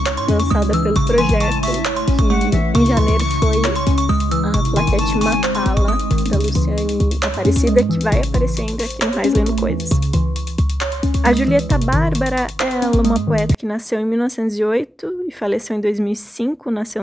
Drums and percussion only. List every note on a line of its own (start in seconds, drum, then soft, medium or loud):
0.06 clap loud
0.06 closed hi-hat medium
0.17 closed hi-hat medium
0.28 closed hi-hat medium
0.40 closed hi-hat medium
0.62 closed hi-hat medium
0.73 closed hi-hat medium
0.96 closed hi-hat medium
1.07 closed hi-hat medium
1.18 closed hi-hat medium
1.29 closed hi-hat medium
1.40 closed hi-hat medium
1.52 closed hi-hat medium
1.63 open hi-hat medium
1.74 closed hi-hat medium
1.85 clap loud
1.85 closed hi-hat medium
1.96 closed hi-hat soft
2.08 closed hi-hat medium
2.19 kick medium
2.19 closed hi-hat medium
2.41 closed hi-hat medium
2.52 closed hi-hat medium
2.75 closed hi-hat medium
2.86 closed hi-hat medium
2.97 closed hi-hat medium
3.08 closed hi-hat medium
3.20 closed hi-hat medium
3.31 closed hi-hat medium
3.42 closed hi-hat medium
3.53 closed hi-hat medium
3.64 clap loud
3.64 closed hi-hat medium
3.75 closed hi-hat medium
3.87 closed hi-hat medium
3.98 closed hi-hat medium
4.20 closed hi-hat medium
4.31 closed hi-hat medium
4.54 closed hi-hat medium
4.65 closed hi-hat medium
4.76 closed hi-hat medium
4.87 closed hi-hat medium
4.99 closed hi-hat loud
5.10 closed hi-hat medium
5.21 open hi-hat medium
5.32 closed hi-hat medium
5.43 clap loud
5.43 closed hi-hat medium
5.55 closed hi-hat medium
5.66 closed hi-hat medium
5.77 kick medium
5.77 closed hi-hat medium
5.99 closed hi-hat medium
6.11 closed hi-hat soft
6.18 closed hi-hat soft
6.26 closed hi-hat medium
6.33 closed hi-hat medium
6.40 closed hi-hat medium
6.44 closed hi-hat medium
6.48 closed hi-hat medium
6.55 closed hi-hat medium
6.78 closed hi-hat medium
6.89 closed hi-hat medium
7.00 closed hi-hat soft
7.11 closed hi-hat medium
7.22 clap loud
7.22 closed hi-hat medium
7.34 closed hi-hat soft
7.45 closed hi-hat medium
7.56 closed hi-hat medium
7.67 closed hi-hat medium
7.79 closed hi-hat medium
8.01 closed hi-hat medium
8.12 closed hi-hat medium
8.23 closed hi-hat medium
8.34 closed hi-hat medium
8.57 closed hi-hat medium
8.68 closed hi-hat medium
8.79 closed hi-hat soft
8.79 open hi-hat medium
8.90 closed hi-hat medium
9.02 clap loud
9.02 closed hi-hat medium
9.13 closed hi-hat soft
9.24 closed hi-hat medium
9.35 closed hi-hat medium
9.46 closed hi-hat medium
9.58 closed hi-hat medium
9.80 closed hi-hat medium
9.91 closed hi-hat medium
10.02 closed hi-hat medium
10.13 closed hi-hat medium
10.36 closed hi-hat medium
10.47 closed hi-hat medium
10.58 closed hi-hat soft
10.70 closed hi-hat medium
10.81 clap loud
10.81 closed hi-hat medium
10.92 closed hi-hat soft
11.03 closed hi-hat medium
11.14 closed hi-hat medium
11.25 closed hi-hat medium
11.37 closed hi-hat medium
11.59 closed hi-hat medium
11.70 closed hi-hat medium
11.82 closed hi-hat medium
11.93 closed hi-hat medium
12.15 closed hi-hat medium
12.26 closed hi-hat medium
12.37 closed hi-hat medium
12.49 closed hi-hat soft
12.60 clap loud
12.60 closed hi-hat medium
12.71 closed hi-hat soft
12.82 closed hi-hat medium
12.93 closed hi-hat medium
13.05 closed hi-hat medium
13.16 closed hi-hat medium
13.38 closed hi-hat medium
13.49 closed hi-hat medium